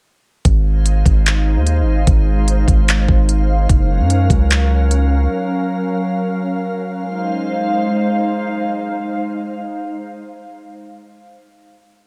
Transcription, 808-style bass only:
0.45 G#1
1.06 G#1
1.57 D#2
1.82 G#1
2.07 G#1
2.68 G#1
3.08 G#1
3.69 F#1
4.00 F#2
4.30 C#2

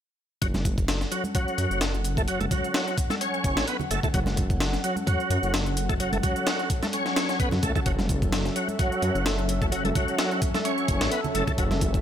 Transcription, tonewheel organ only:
0.42 F#3
1.12 F#3
1.35 F#3
2.18 A3
2.28 F#3
2.41 A3
2.51 F#3
3.10 A3
3.21 C#4
3.68 B3
3.91 A3
4.04 A3
4.14 F#3
4.84 F#3
5.07 F#3
5.89 A3
6.00 F#3
6.13 A3
6.23 F#3
6.83 A3
6.93 C#4
7.40 B3
7.63 A3
7.75 A3
7.86 F#3
8.56 F#3
8.79 F#3
9.62 A3
9.72 F#3
9.85 A3
9.96 F#3
10.55 A3
10.65 C#4
11.11 B3
11.35 A3
11.47 A3
11.58 F#3

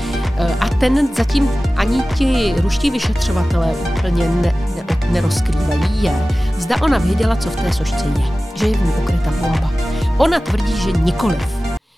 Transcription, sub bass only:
Already playing: G1
0.13 G1
0.48 G1
0.71 G1
1.30 G1
1.64 D#1
1.99 D#1
2.34 D#1
2.57 D#1
3.16 D#2
3.50 G1
3.85 G1
4.20 G1
4.43 G1
5.02 G2
5.36 D2
5.71 D2
6.06 D2
6.30 D2
6.88 D2
7.23 G1
7.57 G1
7.92 G1
8.16 G1
8.74 G1
9.09 D#1
9.43 D#1
9.78 D#1
10.02 D#1
10.60 D#1
10.95 G1
11.29 G1
11.64 G1

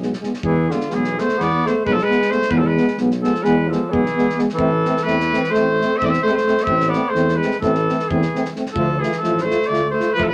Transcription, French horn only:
0.02 B3
0.25 B3
0.46 B3
0.71 B3
0.94 B3
1.20 B3
1.40 B3
1.65 B3
1.86 B3
2.09 B3
2.29 B3
2.50 B3
2.77 B3
2.99 B3
3.22 B3
3.44 B3
3.71 B3
3.91 B3
4.16 B3
4.36 B3
4.57 C4
4.86 C4
5.07 C4
5.34 C4
5.58 C4
5.83 C4
6.04 C4
6.27 C4
6.46 C4
6.67 C4
6.94 C4
7.15 C4
7.43 C4
7.63 C4
7.88 C4
8.11 C4
8.34 C4
8.56 C4
8.76 F4
9.03 F4
9.24 F4
9.50 F4
9.72 F4
9.99 F4
10.21 F4

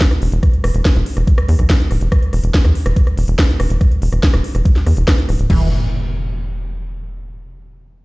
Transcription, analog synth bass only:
0.22 E1
0.32 E1
0.64 E1
0.75 E1
0.96 E1
1.17 E1
1.49 E2
1.59 B1
1.91 D1
2.01 E1
2.33 E1
2.44 E1
2.65 E2
2.86 E1
3.18 E1
3.28 E1
3.60 E1
3.70 E1
4.02 E1
4.13 E1
4.34 E1
4.55 E1
4.87 E2
4.97 E1
5.29 D1
5.39 D1
5.50 E1

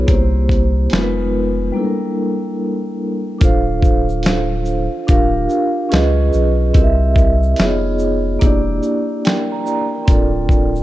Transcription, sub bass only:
0.09 C2
0.92 F1
3.42 D1
5.09 D1
5.93 C#2
6.34 B1
6.75 C2
7.59 F1
8.42 E1
10.08 D1

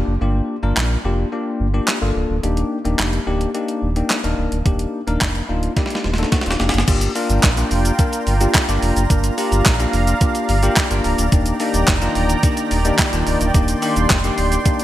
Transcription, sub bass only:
0.07 F#1
0.21 G1
0.63 G1
0.77 A#1
1.04 F1
1.60 G1
2.02 G1
2.16 C#1
2.30 D1
2.43 D#1
2.85 D#1
2.99 F1
3.27 D1
3.82 D#1
4.24 D#1
4.38 C#1
4.52 D1
4.66 D#1
5.07 D#1
5.21 F1
5.49 D1
6.05 D#1
6.46 D#1
6.60 F1
6.74 F#1
6.88 G1
7.30 G1
7.44 A#1
7.71 F1
8.27 G1
8.68 G1
8.82 F1
8.96 F#1
9.10 G1
9.52 G1
9.66 A#1
9.93 F1
10.49 G1
10.91 G1
11.05 C#1
11.18 D1
11.32 D#1
11.74 D#1
11.88 F1
12.16 D1
12.71 D#1
13.13 D#1
13.27 C#1
13.40 D1
13.55 D#1
13.96 D#1
14.10 F1
14.38 D1

